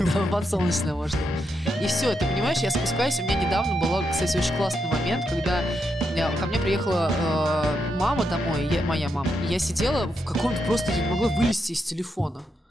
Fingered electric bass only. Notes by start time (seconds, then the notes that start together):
0.04 F2
0.58 F2
0.93 D2
1.13 D#2
1.48 D#2
1.67 G#2
2.21 C3
2.56 C3
2.75 A#2
3.29 D#2
3.65 D#2
3.83 D#2
4.19 D#2
4.38 A#2
4.92 A#2
5.27 C2
5.46 A#1
5.82 A#1
6.01 D#2
6.55 G2
6.91 G2
7.09 F2
7.64 A#1
7.99 A#1
8.18 A#1
8.53 A#1
8.72 F2
9.26 F2
9.60 D#2
9.80 F1
10.16 F1
10.34 A#1
10.88 D2
11.23 D2
11.42 C2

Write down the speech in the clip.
Да, подсолнечное, может быть. И все, ты понимаешь, я спускаюсь. У меня недавно был, кстати, очень классный момент, когда э, ко мне приехала э, мама домой, я, моя мама, и я сидела в каком-то просто, я не могла вылезти из телефона.